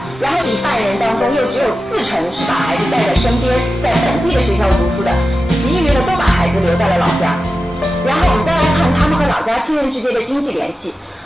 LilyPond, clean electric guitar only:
\new Staff \with { instrumentName = "Clean electric guitar" } { \time 4/4 \key bes \lydian \tempo 4 = 77 c8 e'8 g'8 e'8 f'16 g'16 c'8 e'8 g'8 | <bes, f'>8 bes8 c'8 f'8 f8 c'8 bes8 c'8 | <f, f'>8 a8 c'8 f'8 f8 c'8 a8 c'8 | }